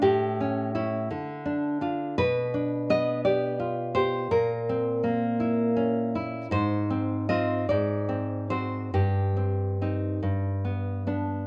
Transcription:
\new Staff \with { instrumentName = "Nylon-string guitar" } { \time 6/8 \key d \phrygian \tempo 4. = 55 << { g'2~ g'8 r8 | \key g \phrygian b'4 ees''8 d''4 c''8 | bes'2~ bes'8 r8 | c''4 ees''8 d''4 c''8 |
g'2~ g'8 r8 | } \\ { a,8 cis'8 <cis' e'>8 d8 d'8 <d' f'>8 | b,8 d'8 b8 g'8 f'8 g'8 | bes,8 c'8 bes8 e'8 des'8 e'8 | aes,8 c'8 <c' f'>8 aes,8 c'8 <c' ges'>8 |
g,8 c'8 <c' ees'>8 g,8 b8 <b d'>8 | } >> }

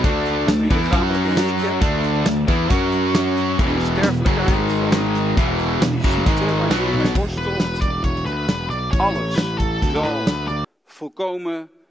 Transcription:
<<
  \new Staff \with { instrumentName = "Lead electric guitar" } { \time 4/4 \key e \mixolydian \tempo 4 = 135 r1 | r1 | r1 | r1 |
r8 b'4 d''8 cis''8 b'4 d''8 | cis''4 b'8 a'4 b'4 d''8 | }
  \new Staff \with { instrumentName = "Tonewheel organ" } { \time 4/4 \key e \mixolydian <a d' a' d''>2 <fis cis' fis' cis''>2 | <a d' a' d''>2 <fis cis' fis' cis''>2 | <b e' gis' b'>2 <gis dis' gis' dis''>2 | <b e' gis' b'>2 <gis dis' gis' dis''>4 <b fis' b' fis''>4 |
r1 | r1 | }
  \new Staff \with { instrumentName = "Distorted electric guitar" } { \clef bass \time 4/4 \key e \mixolydian <d a d'>4 <d a>8 <e b e'>8 <fis cis' fis'>2 | <d a d'>4 <d a>8 <e b e'>8 <fis cis' fis'>2 | <e, b, e>4 <e, b,>8 <fis, cis fis>8 <gis, dis gis>2 | <e, b, e>4 <e, b,>8 <fis, cis fis>8 <gis, dis gis>4 <b, fis b>4 |
r1 | r1 | }
  \new Staff \with { instrumentName = "Overdriven electric guitar" } { \clef bass \time 4/4 \key e \mixolydian <d a d'>4 <d a>8 <e b e'>8 <fis cis' fis'>2 | <d a d'>4 <d a>8 <e b e'>8 <fis cis' fis'>2 | <e, b, e>4 <e, b,>8 <fis, cis fis>8 <gis, dis gis>2 | <e, b, e>4 <e, b,>8 <fis, cis fis>8 <gis, dis gis>4 <b, fis b>4 |
r1 | r1 | }
  \new Staff \with { instrumentName = "Picked electric bass" } { \clef bass \time 4/4 \key e \mixolydian d,4 d,8 e,8 fis,2 | d,4 d,8 e,8 fis,2 | e,,4 e,,8 fis,,8 gis,,2 | e,,4 e,,8 fis,,8 gis,,4 b,,4 |
e,,4 e,,8 e,,8 e,,8 d,8 e,,8 b,,8 | a,,8 a,,8 a,,4 d,8 a,8 d,8 d,8 | }
  \new DrumStaff \with { instrumentName = "Drums" } \drummode { \time 4/4 <hh bd>8 hh8 <hh sn tamb>8 <hh bd>8 <hh bd>8 hh8 <hh sn tamb>8 <hh sn>8 | <hh bd>8 hh8 <hh sn tamb>8 <hh bd>8 <hh bd>8 hh8 <hh sn tamb>8 hh8 | <hh bd>8 hh8 <hh sn tamb>8 <hh bd>8 <hh bd>8 hh8 <hh sn tamb>8 <hh sn>8 | <hh bd>8 hh8 <hh sn tamb>8 <hh bd>8 <hh bd>8 hh8 <hh sn tamb>8 tommh16 sn16 |
<cymc bd>8 hh8 <hh sn tamb>8 <hh bd>8 <hh bd>16 sn16 hh8 <hh sn tamb>8 hh8 | <hh bd>8 hh8 <hh sn tamb>8 <hh bd>8 <hh bd>16 sn16 hh8 <hh sn tamb>8 hh8 | }
>>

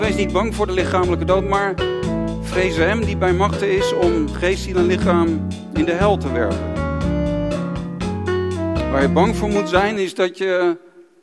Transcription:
<<
  \new Staff \with { instrumentName = "Tenor saxophone" } { \time 4/4 \key e \major \tempo 4 = 120 d'8 r2. fis'8 | e'8 r2. b'8 | a'8 r2. r8 | r8 e'8 dis'8 cis'8 d'4 cis'8 r8 |
r8 fis'8 e'8 dis'8 f'4 ees'8 r8 | }
  \new Staff \with { instrumentName = "Nylon-string guitar" } { \time 4/4 \key e \major << { <a d' fis'>4 r8 <d' gis' cis''>4 <d' gis' cis''>4 <cis' gis' b'>8~ | <cis' gis' b'>4 <cis' gis' b'>4. r8 <cis' gis' b'>4 | <a dis' gis'>4 r8 <a dis' gis'>2 <gis cis' fis'>8~ | <gis cis' fis'>4 <gis cis' fis'>4 <eis b d'>4 <eis b d'>4 |
<a e' gis'>4. <b dis' a'>2 <gis ees' fis'>8 | } \\ { b,2 e2 | a2 e2 | b,2 fis2 | e2 cis2 |
fis2 f2 | } >> }
  \new Staff \with { instrumentName = "Fingered electric bass" } { \clef bass \time 4/4 \key e \major b,,4. fis,8 e,8 b,,8 r4 | a,,4. e,8 e,8 e,8 r4 | b,,4. fis,8 fis,8 fis,8 r4 | e,4. dis,8 cis,8 gis,,8 r4 |
fis,4. cis,8 f,8 c,8 r4 | }
  \new DrumStaff \with { instrumentName = "Drums" } \drummode { \time 4/4 <hh bd ss>8 hh8 hh8 <hh bd ss>8 <hh bd>8 hh8 hh8 <hh bd ss>8 | <hh bd>8 hh8 <hh ss>8 <hh bd>8 <hh bd>8 hh8 <hh ss>8 <hh bd>8 | <hh bd ss>8 hh8 hh8 <hh bd ss>8 <hh bd>8 hh8 hh8 <hh bd ss>8 | <hh bd>8 hh8 <hh ss>8 <hh bd>8 <hh bd>8 hh8 <hh ss>8 <hh bd>8 |
<hh bd ss>8 hh8 hh8 <hh bd ss>8 <hh bd>8 hh8 hh8 <hh bd ss>8 | }
>>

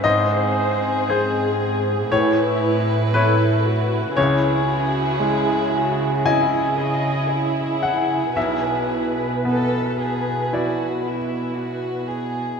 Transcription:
<<
  \new Staff \with { instrumentName = "Grand piano" } { \time 4/4 \key cis \minor \tempo 4 = 57 << { dis''2 cis''4 b'4 | cis''2 gis''4. fis''8 | e''2.~ e''8 r8 | } \\ { gis,4 <gis' bis'>4 a,4 <e' cis''>4 | cis,4 gis4 <e' dis''>2 | b,,4 b4 <e' d''>2 | } >> }
  \new Staff \with { instrumentName = "Violin section" } { \time 4/4 \key cis \minor <bis gis'>2 <e' b'>2 | <e' gis'>2 <e' gis'>2 | <e' gis'>4 a'8 gis'8 fis'8 e'8 fis'8 gis'8 | }
  \new Staff \with { instrumentName = "Viola section" } { \time 4/4 \key cis \minor bis'4 gis'4 e'4 a'8 fis'8 | e'8 fis'8 gis'8 fis'8 e'8 dis''8 e'4 | b'2.~ b'8 r8 | }
  \new Staff \with { instrumentName = "Cello section" } { \clef bass \time 4/4 \key cis \minor gis,2 a,2 | cis1 | b,1 | }
>>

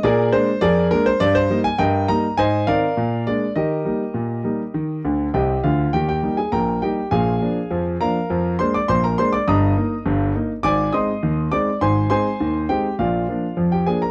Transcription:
<<
  \new Staff \with { instrumentName = "Grand piano" } { \time 2/4 \key bes \major \tempo 4 = 102 <aes' bes' d''>8 c''8 <aes' bes' d''>8 bes'16 c''16 | \key ees \major d''16 c''8 aes''16 <bes' ees'' g''>8 bes''8 | <c'' ees'' aes''>8 <bes' d'' f''>4 d''8 | <g' bes' ees''>2~ |
<g' bes' ees''>4 <g' ees'' g''>8 <f' f''>8 | <g' g''>16 <g' g''>8 <aes' aes''>16 <bes' g'' bes''>8 <g' g''>8 | <aes' f'' aes''>4. <bes' f'' bes''>8~ | <bes' f'' bes''>8 <c'' c'''>16 <d'' d'''>16 <c'' c'''>16 <bes' bes''>16 <c'' c'''>16 <d'' d'''>16 |
<ees'' bes'' ees'''>4 r4 | <d'' aes'' d'''>8 <ees'' c''' ees'''>4 <d'' d'''>8 | <c'' aes'' c'''>8 <c'' aes'' c'''>4 <g' g''>8 | <f' d'' f''>4~ <f' d'' f''>16 <g' g''>16 <aes' aes''>16 <bes' bes''>16 | }
  \new Staff \with { instrumentName = "Grand piano" } { \clef bass \time 2/4 \key bes \major bes,8 <aes bes d'>8 f,8 <aes bes d'>8 | \key ees \major g,8 <g bes ees'>8 g,8 <g bes ees'>8 | aes,8 <ees c' ees'>8 bes,8 <aes bes d'>8 | ees8 <g bes ees'>8 bes,8 <g bes ees'>8 |
ees8 <d, d>8 <c, c>8 <d, d>8 | <ees, ees>8 <g bes ees'>8 <bes,, bes,>8 <g bes ees'>8 | <bes,, bes,>8 <f bes d'>8 <f, f>8 <f bes d'>8 | <f, f>8 <aes bes d'>8 <bes,, bes,>8 <aes bes d'>8 |
<g,, g,>8 <bes ees'>8 <g,, g,>8 <bes ees'>8 | <aes,, aes,>8 <aes c' ees'>8 <ees, ees>8 <aes c' ees'>8 | <aes,, aes,>8 <aes c' ees'>8 <ees, ees>8 <aes c' ees'>8 | <bes,, bes,>8 <f bes d'>8 <f, f>8 <f bes d'>8 | }
>>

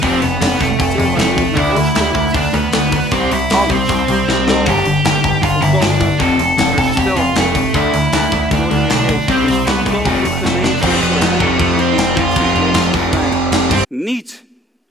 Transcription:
<<
  \new Staff \with { instrumentName = "Lead electric guitar" } { \time 4/4 \key f \lydian \tempo 4 = 156 <c' c''>8 <b b'>4 <a a'>4. <a a'>4 | <e' e''>2 <d' d''>8 <b b'>4. | <c' c''>8 <e' e''>4 <c' c''>4. <c' c''>4 | <g' g''>2 <f' f''>8 <e' e''>8 <d' d''>4 |
<a' a''>2 <g' g''>8 <f' f''>8 <a a'>4 | <e' e''>2 <d' d''>4 <d' d''>4 | <c' c''>4 <b b'>8 <a a'>2 <d' d''>8 | <c' c''>8 <b b'>4 <a a'>8 <a a'>8 <c' c''>4 <f' f''>8~ |
<f' f''>4. r2 <c' c''>8 | }
  \new Staff \with { instrumentName = "Overdriven electric guitar" } { \clef bass \time 4/4 \key f \lydian <f, c f>8 <f, c>8 <f, c>8 <f, c>8 <f, c>8 <f, c>8 <f, c>8 <f, c>8 | <d a d'>8 <d a>8 <d a>8 <d a>8 <d a>8 <d a>8 <d a>8 <d a>8 | <c g c'>8 <c g>8 <c g>8 <c g>8 <c g>8 <c g>8 <c g>8 <c g>8 | <g, d g>8 <g, d>8 <g, d>8 <g, d>8 <g, d>8 <g, d>8 <g, d>8 <g, d>8 |
<f, c f>8 <f, c>8 <f, c>8 <f, c>8 <f, c>8 <f, c>8 <f, c>8 <f, c>8 | <d a d'>8 <d a>8 <d a>8 <d a>8 <d a>8 <d a>8 <d a>8 <d a>8 | <c g c'>8 <c g>8 <c g>8 <c g>8 <f, c f>8 <f, c>8 <f, c>8 <f, c>8 | <f, c f>4. <f, c f>2~ <f, c f>8 |
<f, c f>4. <f, c f>2 <g, d g>8 | }
  \new Staff \with { instrumentName = "Picked electric bass" } { \clef bass \time 4/4 \key f \lydian f,,8 f,,8 f,,8 f,,8 f,,8 f,,8 f,,4 | d,8 d,8 d,8 d,8 d,8 d,8 d,4 | c,8 c,8 c,8 c,8 c,8 c,8 c,4 | g,,8 g,,8 g,,8 g,,8 g,,8 g,,8 g,,4 |
f,,8 f,,8 f,,8 f,,8 f,,8 f,,8 f,,4 | d,8 d,8 d,8 d,8 d,8 d,8 b,,4 | c,8 c,8 c,8 c,8 f,,8 f,,8 f,,4 | f,,8 f,,8 f,,8 f,,8 f,4 f,,8 f,,8 |
f,,8 f,,8 f,,8 f,,8 f,,8 f,,8 f,,8 g,,8 | }
  \new DrumStaff \with { instrumentName = "Drums" } \drummode { \time 4/4 <hho bd>8 hho8 <hho sn>8 <hho bd>8 <hho bd>8 hho8 <hho sn>8 <hho bd>8 | <hho bd>8 hho8 <hho sn>8 <hho bd>8 <hho bd>8 hho8 <hho sn>8 <hho bd>8 | <hho bd>8 hho8 <hho sn>8 <hho bd>8 <hho bd>8 hho8 sn8 sn8 | <hho bd>8 hho8 <hho sn>8 <hho bd>8 <hho bd>8 hho8 <hho sn>8 <hho bd>8 |
<hho bd>8 hho8 <hho sn>8 <hho bd>8 <hho bd>8 hho8 <hho sn>8 <hho bd>8 | <hho bd>8 hho8 <hho sn>8 <hho bd>8 <hho bd>8 hho8 <hho sn>8 <hho bd>8 | <hho bd>8 hho8 <hho sn>8 <hho bd>8 <hho bd>8 hho8 sn8 sn8 | <cymc bd>8 cymc8 <cymc sn>8 <cymc bd>8 <cymc bd>8 cymc8 <cymc sn>8 <cymc bd>8 |
<cymc bd>8 cymc8 <cymc sn>8 <cymc bd>8 <cymc bd>8 cymc8 <cymc sn>8 <cymc bd>8 | }
>>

